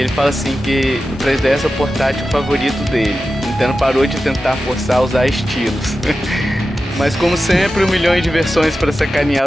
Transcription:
0.08 picked electric bass C#1, distorted electric guitar C#2 G#2 C#3, kick, open hi-hat
0.26 picked electric bass C#1, distorted electric guitar C#2 G#2, open hi-hat
0.45 picked electric bass C#1, distorted electric guitar C#2 G#2, snare, open hi-hat
0.64 picked electric bass C#1, distorted electric guitar C#2 G#2, open hi-hat
0.82 picked electric bass C#1, distorted electric guitar C#2 G#2 C#3, kick, open hi-hat
1.01 picked electric bass E1, distorted electric guitar C#2 G#2, open hi-hat
1.19 picked electric bass D#1, distorted electric guitar D#2 A#2 D#3, lead electric guitar A4, snare, open hi-hat
1.38 picked electric bass A1, distorted electric guitar A2 E3 A3, kick, open hi-hat
1.56 picked electric bass C#1, distorted electric guitar C#2 G#2 C#3, lead electric guitar C#5, open hi-hat
1.76 picked electric bass C#1, distorted electric guitar C#2 G#2, open hi-hat
1.94 picked electric bass C#1, distorted electric guitar C#2 G#2, lead electric guitar E5, snare, open hi-hat
2.13 picked electric bass C#1, distorted electric guitar C#2 G#2, open hi-hat
2.26 lead electric guitar E5
2.31 picked electric bass C#1, distorted electric guitar C#2 G#2, lead electric guitar F#5, kick, open hi-hat
2.50 distorted electric guitar C#2 G#2 C#3, open hi-hat
2.68 picked electric bass C#1, distorted electric guitar C#2 G#2, lead electric guitar E5, snare, open hi-hat
2.86 picked electric bass C#1, distorted electric guitar C#2 G#2, kick, open hi-hat
3.04 picked electric bass C#1, distorted electric guitar C#2 G#2 C#3, lead electric guitar E5, kick, open hi-hat
3.23 picked electric bass C#1, distorted electric guitar C#2 G#2, open hi-hat
3.42 picked electric bass C#1, distorted electric guitar C#2 G#2, lead electric guitar G#5, snare, open hi-hat
3.60 picked electric bass C#1, distorted electric guitar C#2 G#2, open hi-hat
3.78 picked electric bass C#1, distorted electric guitar C#2 G#2 C#3, lead electric guitar F#5, kick, open hi-hat
3.98 picked electric bass C#1, distorted electric guitar C#2 G#2, lead electric guitar E5, open hi-hat
4.16 picked electric bass C#1, distorted electric guitar C#2 G#2, snare, open hi-hat
4.35 picked electric bass B1, distorted electric guitar B2 F#3 B3, kick, open hi-hat
4.52 picked electric bass C#1, distorted electric guitar C#2 G#2 C#3, open hi-hat
4.71 picked electric bass C#1, distorted electric guitar C#2 G#2, open hi-hat
4.90 picked electric bass C#1, distorted electric guitar C#2 G#2, snare, open hi-hat
5.09 picked electric bass C#1, distorted electric guitar C#2 G#2, open hi-hat
5.28 picked electric bass C#1, distorted electric guitar C#2 G#2, kick, open hi-hat
5.46 distorted electric guitar C#2 G#2 C#3, open hi-hat
5.66 picked electric bass C#1, distorted electric guitar C#2 G#2, snare, open hi-hat
5.84 picked electric bass C#1, distorted electric guitar C#2 G#2, kick, open hi-hat
6.03 picked electric bass C#1, distorted electric guitar C#2 G#2 C#3, kick, snare
6.22 picked electric bass C#1, distorted electric guitar C#2 G#2, snare
6.40 picked electric bass C#1, distorted electric guitar C#2 G#2, high tom
6.59 picked electric bass C#1, distorted electric guitar C#2 G#2, high tom
6.77 picked electric bass C#1, distorted electric guitar C#2 G#2 C#3, kick, mid tom
6.96 picked electric bass C#1, distorted electric guitar C#2 G#2, mid tom
7.14 picked electric bass D#1, distorted electric guitar D#2 A#2 D#3, floor tom
7.32 picked electric bass A1, distorted electric guitar A2 E3 A3, floor tom
7.50 picked electric bass C#1, distorted electric guitar C#2 G#2 C#3, kick, crash
7.60 lead electric guitar G#4
7.68 picked electric bass C#1, distorted electric guitar C#2 G#2, lead electric guitar A4, ride
7.79 lead electric guitar C5
7.87 picked electric bass C#1, distorted electric guitar C#2 G#2 C#3, lead electric guitar C#5, snare, ride
7.97 lead electric guitar E5
8.06 picked electric bass C#1, distorted electric guitar C#2 G#2, lead electric guitar G#5, ride
8.14 lead electric guitar F#5
8.24 picked electric bass C#1, distorted electric guitar C#2 G#2, lead electric guitar E5, kick, ride
8.34 lead electric guitar D5
8.42 picked electric bass C#1, distorted electric guitar C#2 G#2, lead electric guitar C#5, ride
8.54 lead electric guitar B4
8.62 picked electric bass C#1, distorted electric guitar C#2 G#2 C#3, lead electric guitar C#5, snare, ride
8.72 lead electric guitar E5
8.80 picked electric bass C#1, distorted electric guitar C#2 G#2, kick, ride
8.99 picked electric bass C#1, distorted electric guitar C#2 G#2 C#3, kick, ride
9.17 picked electric bass C#2, distorted electric guitar C#2 G#2, ride
9.35 picked electric bass C#1, distorted electric guitar C#2 G#2 C#3, snare, ride

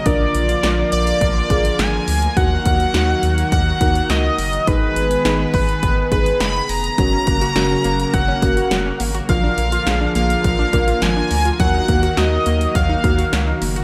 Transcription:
Already playing: analog synth pad A#3 A#4
0.06 analog synth bass A#1, analog synth pad D3 F3 F4, synth keys D4 F4 A#4, analog synth lead D5, kick, closed hi-hat
0.35 analog synth bass A#1, closed hi-hat
0.49 closed hi-hat
0.63 analog synth bass A#1, synth keys D4 F4 A#4, snare, closed hi-hat
0.92 analog synth bass A#1, analog synth lead D5, closed hi-hat
1.07 closed hi-hat
1.21 analog synth bass A#1, kick, closed hi-hat
1.50 analog synth bass A#1, synth keys D4 F4 G#4, kick, closed hi-hat
1.65 closed hi-hat
1.79 analog synth bass G#1, analog synth lead G#5, snare, closed hi-hat
2.08 analog synth bass D2, open hi-hat
2.22 closed hi-hat
2.37 analog synth bass D#2, analog synth pad D#3 F#3 F#4, synth keys D#4 F#4 A#4, analog synth lead F#5, kick, closed hi-hat
2.66 analog synth bass D#2, kick, closed hi-hat
2.80 closed hi-hat
2.94 analog synth bass D#2, synth keys D#4 F#4 A#4, snare, closed hi-hat
3.23 analog synth bass D#2, closed hi-hat
3.38 closed hi-hat
3.52 analog synth bass D#2, analog synth lead F#5, kick, closed hi-hat
3.81 analog synth bass D#2, synth keys D#4 F#4 A#4, kick, closed hi-hat
3.95 closed hi-hat
4.10 analog synth bass C#2, analog synth lead D#5, snare, closed hi-hat
4.38 analog synth bass F#1, open hi-hat
4.53 closed hi-hat
4.67 analog synth bass G#1, analog synth pad G#3 B3 G#4 B4, synth keys D#4 G#4 B4, analog synth lead B4, kick, closed hi-hat
4.96 analog synth bass G#1, closed hi-hat
5.11 closed hi-hat
5.25 analog synth bass G#1, synth keys D#4 G#4 B4, snare, closed hi-hat
5.54 analog synth bass G#1, analog synth lead B4, kick, open hi-hat
5.69 closed hi-hat
5.83 analog synth bass G#1, kick, closed hi-hat
6.12 analog synth bass G#1, synth keys D#4 G#4 B4, analog synth lead B4, kick, closed hi-hat
6.26 closed hi-hat
6.40 analog synth bass F#1, analog synth lead B5, snare, closed hi-hat
6.69 analog synth bass F1, analog synth lead A#5, open hi-hat
6.84 closed hi-hat
6.98 analog synth bass F#1, analog synth pad C#3 F#3 A#3 F#4 A#4, synth pluck F#3, synth keys C#4 F#4 A#4, kick, closed hi-hat
7.13 synth pluck C#4
7.27 analog synth bass F#1, synth pluck A#3, kick, closed hi-hat
7.41 synth pluck F#4, closed hi-hat
7.56 analog synth bass F#1, synth pluck F#3, synth keys C#4 F#4 A#4, snare, closed hi-hat
7.70 synth pluck C#4
7.84 analog synth bass F#1, synth pluck A#3, closed hi-hat
8.00 closed hi-hat
8.14 analog synth bass F#1, synth pluck F#3, analog synth lead F#5, kick, closed hi-hat
8.28 synth pluck C#4
8.42 analog synth bass F#1, synth pluck A#3, synth keys C#4 F#4 A#4, kick, closed hi-hat
8.57 synth pluck F#4, closed hi-hat
8.71 analog synth bass F1, synth pluck F#3, snare, closed hi-hat
8.86 synth pluck C#4
9.00 analog synth bass G#1, synth pluck A#3, open hi-hat
9.14 synth pluck F#4, closed hi-hat
9.29 analog synth bass A#1, analog synth pad D3 F3 F4, synth pluck F3, synth keys D4 F4 A#4, analog synth lead F5, kick, closed hi-hat
9.44 synth pluck D4
9.58 analog synth bass A#1, synth pluck A#3, closed hi-hat
9.72 synth pluck F4, closed hi-hat
9.87 analog synth bass A#1, synth pluck F3, synth keys D4 F4 G#4, snare, closed hi-hat
10.01 synth pluck D4
10.15 analog synth bass A#1, synth pluck A#3, analog synth lead F5, closed hi-hat
10.30 closed hi-hat
10.44 analog synth bass A#1, synth pluck F3, kick, closed hi-hat
10.59 synth pluck D4
10.73 analog synth bass A#1, synth pluck A#3, synth keys D4 F4 A#4, kick, closed hi-hat
10.88 synth pluck F4, closed hi-hat
11.02 analog synth bass G#1, synth pluck F3, analog synth lead G#5, snare, closed hi-hat
11.16 synth pluck D4
11.31 analog synth bass D2, synth pluck A#3, open hi-hat
11.45 synth pluck F4, closed hi-hat
11.60 analog synth bass D#2, analog synth pad D#3 F#3 F#4, synth pluck F#3, synth keys D#4 F#4 A#4, analog synth lead F#5, kick, closed hi-hat
11.74 synth pluck D#4
11.88 analog synth bass D#2, synth pluck A#3, kick, closed hi-hat
12.03 synth pluck F#4, closed hi-hat
12.17 analog synth bass D#2, synth pluck F#3, synth keys D#4 F#4 A#4, analog synth lead D#5, snare, closed hi-hat
12.32 synth pluck D#4
12.46 analog synth bass D#2, synth pluck A#3, closed hi-hat
12.61 closed hi-hat
12.75 analog synth bass D#2, synth pluck F#3, analog synth lead F5, kick, closed hi-hat
12.89 synth pluck D#4
13.04 analog synth bass D#2, synth pluck A#3, synth keys D#4 F#4 A#4, kick, closed hi-hat
13.18 synth pluck F#4, closed hi-hat
13.33 analog synth bass C#2, synth pluck F#3, snare, closed hi-hat
13.47 synth pluck D#4
13.62 analog synth bass F#1, synth pluck A#3, open hi-hat
13.76 synth pluck F#4, closed hi-hat

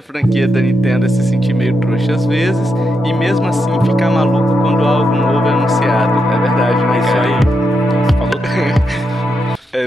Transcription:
0.22 tine electric piano B2 F#3 D4, string section B3 D4 E4 A4 B4
0.27 tine electric piano E4 A4 C#5
3.80 tine electric piano B2 F#3 D4
3.85 tine electric piano E4 A4 C#5
7.38 tine electric piano B2 F#3 D4, kick
7.43 tine electric piano E4 A4 D5
8.09 kick
8.32 cross-stick
8.76 kick

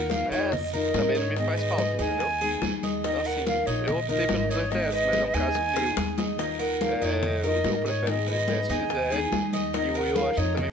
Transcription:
Already playing: upright bass D#2, steel-string acoustic guitar D#3 A#3 D#4 F4 A#4, cuban tres A#4, flute F#5
0.10 steel-string acoustic guitar A#3 D#4 F4 A#4, flute F5, high bongo, high conga, short guiro
0.31 upright bass F2, steel-string acoustic guitar A#3 D#4 F4 A#4, flute C#5, cuban tres D#5, high bongo, high conga, short guiro
0.52 flute D#5, muted steel-string acoustic guitar stroke, high bongo, high conga, low conga, long guiro
0.73 steel-string acoustic guitar A#3 D#4 F4 A#4, cuban tres A#4, flute D#5, high bongo, high conga, low conga
0.94 upright bass G#2, steel-string acoustic guitar A#3 D#4 F4 A#4, high bongo, low bongo, high conga, short guiro
1.15 flute C#5, cuban tres D#5, short guiro
1.36 steel-string acoustic guitar D#3 G#3 B3 D#4 G#4, flute D#5, high bongo, high conga, long guiro
1.57 cuban tres B4, flute D#5, high bongo, high conga
1.78 steel-string acoustic guitar G#3 B3 D#4 G#4, high bongo, high conga, short guiro
1.99 upright bass D#2, steel-string acoustic guitar G#3 B3 D#4 G#4, cuban tres D#4, flute G#5, high conga, short guiro
2.20 muted steel-string acoustic guitar stroke, high bongo, high conga, long guiro
2.41 steel-string acoustic guitar G#3 B3 D#4 G#4, cuban tres G#4, high bongo, high conga
2.62 upright bass D#2, steel-string acoustic guitar G#3 B3 D#4 G#4, high bongo, low bongo, high conga, short guiro
2.83 cuban tres D#5, high bongo, high conga, short guiro
3.04 steel-string acoustic guitar D#3 A#3 D#4 F4 A#4, cuban tres D#4, flute D#5, high bongo, high conga, long guiro
3.25 cuban tres A#4, flute F#5, high bongo, high conga
3.46 steel-string acoustic guitar A#3 D#4 F4 A#4, flute F5, high bongo, high conga, short guiro
3.66 upright bass A#1, steel-string acoustic guitar A#3 D#4 F4 A#4, flute C#5, cuban tres D#5, high bongo, high conga, short guiro
3.87 flute D#5, muted steel-string acoustic guitar stroke, high bongo, high conga, low conga, long guiro
4.08 steel-string acoustic guitar A#3 D#4 F4 A#4, cuban tres A#4, flute D#5, high bongo, high conga, low conga
4.29 upright bass G#1, steel-string acoustic guitar A#3 D#4 F4 A#4, high bongo, low bongo, high conga, short guiro
4.50 flute C#5, cuban tres D#5, high conga, short guiro
4.70 steel-string acoustic guitar D#3 G#3 B3 D#4 G#4, flute D#5, high bongo, high conga, long guiro
4.92 cuban tres B4, flute D#5, high bongo, high conga
5.12 steel-string acoustic guitar G#3 B3 D#4 G#4, high bongo, high conga, short guiro
5.34 upright bass D#2, steel-string acoustic guitar G#3 B3 D#4 G#4, cuban tres D#4, flute G#5, high conga, short guiro
5.55 muted steel-string acoustic guitar stroke, high bongo, high conga, long guiro
5.76 steel-string acoustic guitar G#3 B3 D#4 G#4, cuban tres G#4, high bongo, high conga
5.96 upright bass D#2, steel-string acoustic guitar G#3 B3 D#4 G#4, high bongo, high conga, short guiro
6.18 cuban tres D#5, low bongo, high conga, short guiro
6.38 steel-string acoustic guitar D#3 A#3 D#4 F4 A#4, cuban tres D#4, flute D#5, high bongo, high conga, long guiro
6.59 cuban tres A#4, flute F#5, high bongo, high conga
6.81 steel-string acoustic guitar A#3 D#4 F4 A#4, flute F5, high bongo, high conga, short guiro
7.01 upright bass F2, steel-string acoustic guitar A#3 D#4 F4 A#4, flute C#5, cuban tres D#5, high bongo, high conga, short guiro
7.22 flute D#5, muted steel-string acoustic guitar stroke, high bongo, high conga, low conga, long guiro
7.43 steel-string acoustic guitar A#3 D#4 F4 A#4, cuban tres A#4, flute D#5, high bongo, high conga
7.64 upright bass G#2, steel-string acoustic guitar A#3 D#4 F4 A#4, high bongo, low bongo, high conga, short guiro
7.85 flute C#5, cuban tres D#5, high conga, short guiro
8.06 steel-string acoustic guitar D#3 G#3 B3 D#4 G#4, flute D#5, high bongo, high conga, long guiro
8.27 cuban tres B4, high bongo, high conga
8.31 flute D#5
8.48 steel-string acoustic guitar G#3 B3 D#4 G#4, high bongo, high conga, short guiro
8.68 upright bass D#2, steel-string acoustic guitar G#3 B3 D#4 G#4, cuban tres D#4, flute G#5, high conga, short guiro
8.90 muted steel-string acoustic guitar stroke, high bongo, high conga, long guiro
9.10 steel-string acoustic guitar G#3 B3 D#4 G#4, cuban tres G#4, high bongo, high conga
9.32 upright bass D#2, steel-string acoustic guitar G#3 B3 D#4 G#4, high bongo, low bongo, high conga, short guiro
9.53 cuban tres D#5, high bongo, high conga, short guiro
9.73 steel-string acoustic guitar D#3 A#3 D#4 F4 A#4, cuban tres D#4, flute D#5, high bongo, high conga, long guiro
9.95 cuban tres A#4, flute F#5, high bongo, high conga
10.15 steel-string acoustic guitar A#3 D#4 F4 A#4, flute F5, high bongo, high conga, short guiro
10.37 upright bass F2, steel-string acoustic guitar A#3 D#4 F4 A#4, flute C#5, cuban tres D#5, high bongo, high conga, short guiro
10.57 flute D#5, muted steel-string acoustic guitar stroke, high bongo, high conga, low conga, long guiro

